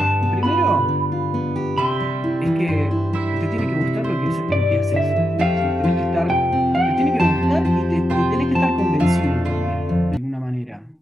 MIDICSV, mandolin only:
0, 0, Header, 1, 2, 480
1, 0, Start_track
1, 0, Tempo, 900901
1, 956, Time_signature, 4, 2, 24, 8
1, 5419, End_track
2, 0, Start_track
2, 0, Title_t, "Mandolin"
2, 0, Program_c, 0, 25
2, 0, Note_on_c, 0, 59, 65
2, 236, Note_on_c, 0, 71, 50
2, 949, Note_off_c, 0, 59, 0
2, 952, Note_on_c, 0, 55, 73
2, 955, Note_on_c, 0, 76, 57
2, 1004, Note_off_c, 0, 71, 0
2, 1431, Note_on_c, 0, 72, 51
2, 1668, Note_off_c, 0, 72, 0
2, 1671, Note_off_c, 0, 76, 0
2, 1671, Note_on_c, 0, 64, 51
2, 1674, Note_on_c, 0, 72, 46
2, 1677, Note_on_c, 0, 76, 51
2, 1905, Note_off_c, 0, 76, 0
2, 1912, Note_on_c, 0, 76, 56
2, 2147, Note_off_c, 0, 72, 0
2, 2154, Note_on_c, 0, 72, 51
2, 2872, Note_off_c, 0, 55, 0
2, 2874, Note_on_c, 0, 57, 74
2, 2875, Note_off_c, 0, 76, 0
2, 2877, Note_on_c, 0, 79, 64
2, 2920, Note_off_c, 0, 64, 0
2, 2922, Note_off_c, 0, 72, 0
2, 3114, Note_on_c, 0, 65, 54
2, 3832, Note_off_c, 0, 65, 0
2, 3833, Note_off_c, 0, 79, 0
2, 3834, Note_on_c, 0, 65, 52
2, 3837, Note_on_c, 0, 72, 51
2, 3842, Note_on_c, 0, 79, 55
2, 4068, Note_off_c, 0, 72, 0
2, 4075, Note_on_c, 0, 72, 52
2, 4308, Note_off_c, 0, 65, 0
2, 4311, Note_off_c, 0, 72, 0
2, 4314, Note_on_c, 0, 65, 61
2, 4315, Note_off_c, 0, 79, 0
2, 4317, Note_on_c, 0, 72, 59
2, 4321, Note_on_c, 0, 79, 66
2, 4789, Note_off_c, 0, 57, 0
2, 4795, Note_on_c, 0, 57, 81
2, 4796, Note_off_c, 0, 79, 0
2, 4799, Note_on_c, 0, 77, 66
2, 4841, Note_off_c, 0, 65, 0
2, 4843, Note_off_c, 0, 72, 0
2, 5037, Note_on_c, 0, 65, 56
2, 5419, Note_off_c, 0, 57, 0
2, 5419, Note_off_c, 0, 65, 0
2, 5419, Note_off_c, 0, 77, 0
2, 5419, End_track
0, 0, End_of_file